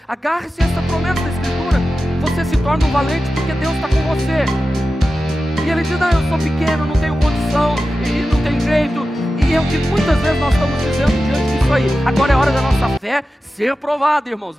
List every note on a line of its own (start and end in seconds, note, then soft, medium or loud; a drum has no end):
0.59 1.59 F1 medium
0.59 1.42 F2 medium
0.59 1.42 C3 medium
0.59 0.88 F3 medium
0.59 1.42 A3 medium
0.59 0.88 C4 medium
0.59 0.87 F4 medium
0.59 0.86 A4 medium
0.59 kick loud
0.59 closed hi-hat medium
0.87 1.16 C4 soft
0.87 1.16 F4 soft
0.87 1.15 A4 soft
0.87 closed hi-hat medium
1.15 1.43 F3 medium
1.15 1.44 C4 medium
1.15 1.44 F4 medium
1.15 1.43 A4 medium
1.15 cross-stick loud
1.15 closed hi-hat medium
1.44 2.81 F2 medium
1.44 2.79 C3 medium
1.44 2.81 F3 medium
1.44 2.81 A3 medium
1.44 1.72 C4 soft
1.44 1.72 F4 soft
1.44 1.71 A4 medium
1.44 closed hi-hat medium
1.71 2.45 F1 medium
1.71 1.99 F3 medium
1.71 2.00 C4 medium
1.71 1.99 F4 medium
1.71 1.97 A4 medium
1.71 kick medium
1.71 closed hi-hat medium
1.98 2.25 C4 soft
1.98 2.26 F4 soft
1.98 2.26 A4 medium
1.98 closed hi-hat medium
2.25 2.53 F3 medium
2.25 2.54 C4 medium
2.25 2.52 F4 medium
2.25 cross-stick loud
2.25 closed hi-hat medium
2.29 2.52 A4 medium
2.53 2.79 A#1 medium
2.53 2.81 C4 soft
2.53 2.81 F4 soft
2.53 2.81 A4 medium
2.53 kick medium
2.53 closed hi-hat medium
2.81 3.79 C2 loud
2.81 3.09 C3 medium
2.81 3.62 E3 medium
2.81 3.09 G3 medium
2.81 3.10 C4 medium
2.81 3.10 E4 medium
2.81 3.08 G4 medium
2.81 kick loud
2.81 closed hi-hat medium
3.09 3.35 C4 soft
3.09 3.37 E4 soft
3.09 3.37 G4 medium
3.09 closed hi-hat medium
3.35 3.64 G3 medium
3.35 3.64 C4 medium
3.35 3.64 E4 medium
3.35 cross-stick medium
3.35 closed hi-hat medium
3.39 3.62 G4 medium
3.63 5.01 C3 medium
3.63 5.01 E3 medium
3.63 5.01 G3 medium
3.63 3.89 C4 soft
3.63 3.90 E4 soft
3.63 3.90 G4 medium
3.63 closed hi-hat medium
3.90 4.90 C2 medium
3.90 4.18 C3 medium
3.90 4.19 G3 medium
3.90 4.19 C4 medium
3.90 4.17 E4 medium
3.90 4.16 G4 medium
3.90 kick medium
3.90 closed hi-hat medium
4.17 4.46 C4 soft
4.17 4.47 E4 soft
4.17 4.46 G4 medium
4.17 closed hi-hat medium
4.46 4.74 G3 medium
4.46 4.75 C4 medium
4.46 4.75 E4 medium
4.46 4.74 G4 medium
4.46 cross-stick loud
4.46 closed hi-hat medium
4.75 5.02 C4 soft
4.75 5.02 E4 medium
4.75 5.02 G4 medium
4.75 closed hi-hat medium
5.01 6.00 D#2 loud
5.01 5.29 D#3 medium
5.01 5.30 G3 medium
5.01 5.30 A#3 medium
5.01 5.28 D#4 medium
5.01 5.27 G4 medium
5.01 kick loud
5.01 closed hi-hat medium
5.29 5.55 A#3 soft
5.29 5.57 D#4 soft
5.29 5.57 G4 medium
5.29 closed hi-hat medium
5.56 5.84 G3 medium
5.56 5.85 A#3 medium
5.56 5.84 D#4 medium
5.56 5.82 G4 medium
5.56 cross-stick loud
5.56 closed hi-hat medium
5.84 7.21 D#3 medium
5.84 6.10 A#3 soft
5.84 6.11 D#4 soft
5.84 6.12 G4 medium
5.84 closed hi-hat medium
6.10 6.86 D#2 loud
6.10 6.39 D#3 medium
6.10 6.39 G3 medium
6.10 6.40 A#3 medium
6.10 6.40 D#4 medium
6.10 6.37 G4 medium
6.10 kick medium
6.10 closed hi-hat medium
6.39 6.67 A#3 soft
6.39 6.68 D#4 medium
6.39 6.67 G4 medium
6.39 closed hi-hat medium
6.66 6.94 G3 medium
6.66 6.95 A#3 medium
6.66 6.94 D#4 medium
6.66 6.93 G4 medium
6.66 cross-stick medium
6.66 closed hi-hat medium
6.94 7.19 D#2 medium
6.94 7.21 A#3 soft
6.94 7.22 D#4 medium
6.94 7.22 G4 medium
6.94 kick medium
6.94 closed hi-hat medium
7.21 8.20 A#1 loud
7.21 7.49 A#2 medium
7.21 7.49 D3 medium
7.21 7.50 F3 medium
7.21 7.49 A#3 medium
7.21 7.49 D4 medium
7.21 8.02 F4 medium
7.21 7.47 A#4 loud
7.21 kick loud
7.21 closed hi-hat medium
7.49 7.76 F3 soft
7.49 7.77 A#3 soft
7.49 7.78 D4 medium
7.49 7.77 A#4 medium
7.49 closed hi-hat medium
7.77 8.05 F3 medium
7.77 8.05 A#3 medium
7.77 8.05 D4 medium
7.77 8.04 A#4 medium
7.77 cross-stick loud
7.77 closed hi-hat medium
8.03 9.41 A#2 medium
8.03 9.41 D3 medium
8.03 8.30 A#3 soft
8.03 8.30 D4 soft
8.03 9.40 F4 medium
8.03 8.31 A#4 medium
8.03 closed hi-hat medium
8.08 8.30 F3 soft
8.30 8.81 A#1 loud
8.30 8.59 A#2 medium
8.30 8.59 D3 medium
8.30 8.59 F3 medium
8.30 8.59 A#3 medium
8.30 8.59 D4 medium
8.30 8.58 A#4 medium
8.30 kick medium
8.30 closed hi-hat medium
8.59 8.86 F3 soft
8.59 8.88 A#3 medium
8.59 8.88 D4 medium
8.59 8.87 A#4 medium
8.59 closed hi-hat medium
8.88 9.15 F3 medium
8.88 9.16 A#3 medium
8.88 9.15 D4 medium
8.88 9.13 A#4 medium
9.15 9.40 F3 medium
9.15 9.41 A#3 medium
9.15 9.42 D4 medium
9.15 9.42 A#4 medium
9.41 10.03 F1 loud
9.41 10.80 F2 medium
9.41 9.69 F3 medium
9.41 9.69 C4 medium
9.41 9.70 F4 medium
9.41 9.68 A4 medium
9.41 kick loud
9.41 crash medium
9.69 10.77 F3 medium
9.69 9.97 C4 soft
9.69 9.98 F4 medium
9.69 9.97 A4 medium
9.69 closed hi-hat medium
9.83 closed hi-hat medium
9.96 10.25 F3 medium
9.96 11.05 A3 medium
9.96 10.24 C4 medium
9.96 10.22 F4 medium
9.96 10.21 A4 medium
9.96 10.25 D5 loud
9.96 snare loud
9.96 closed hi-hat medium
10.11 10.47 F1 medium
10.11 kick medium
10.22 10.52 C4 soft
10.22 10.51 F4 soft
10.22 10.51 A4 medium
10.22 10.56 E5 loud
10.22 closed hi-hat medium
10.52 11.06 F1 medium
10.52 10.80 F3 medium
10.52 10.80 C4 medium
10.52 10.80 F4 medium
10.52 10.79 A4 medium
10.52 10.84 D5 medium
10.52 kick medium
10.52 closed hi-hat medium
10.79 11.61 F3 medium
10.79 11.07 F4 medium
10.79 11.07 A4 medium
10.79 closed hi-hat medium
10.83 11.06 C4 soft
10.83 11.08 C5 medium
10.93 closed hi-hat medium
11.06 11.55 D2 medium
11.06 11.34 F3 medium
11.06 11.62 A3 medium
11.06 11.35 C4 medium
11.06 11.35 F4 medium
11.06 11.34 A4 medium
11.06 11.40 C5 medium
11.06 kick medium
11.06 snare loud
11.06 closed hi-hat medium
11.34 11.63 F4 soft
11.34 11.62 A4 medium
11.34 11.67 A4 medium
11.34 closed hi-hat medium
11.39 11.62 C4 soft
11.48 closed hi-hat medium
11.61 12.22 C2 loud
11.61 11.90 C3 medium
11.61 11.90 G3 medium
11.61 11.90 C4 medium
11.61 11.90 E4 medium
11.61 11.89 G4 medium
11.61 kick loud
11.61 closed hi-hat medium
11.66 11.94 C5 medium
11.88 12.96 E3 medium
11.88 12.18 E4 soft
11.88 12.17 G4 medium
11.88 12.21 A#4 medium
11.88 closed hi-hat medium
11.93 12.16 C4 soft
12.16 12.44 C3 medium
12.16 12.45 G3 medium
12.16 12.45 C4 medium
12.16 12.44 E4 medium
12.16 12.42 G4 medium
12.16 12.73 A4 medium
12.16 snare loud
12.16 closed hi-hat medium
12.30 12.67 C2 medium
12.30 kick medium
12.42 12.71 C4 soft
12.42 12.72 E4 soft
12.42 12.71 G4 soft
12.42 closed hi-hat medium
12.57 closed hi-hat medium
12.71 12.97 C2 medium
12.71 12.97 G3 medium
12.71 12.97 C4 medium
12.71 12.97 E4 medium
12.71 12.97 G4 medium
12.71 kick loud
12.71 closed hi-hat soft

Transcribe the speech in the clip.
Agarre-se a essa promessa da Escritura. você se torna um valente porque Deus está com você. E ele diz: Não, eu sou pequeno, não tenho condição, e, e, não tem jeito. E é o que muitas vezes nós estamos dizendo diante disso aí. Agora é hora da nossa fé ser provada, irmãos.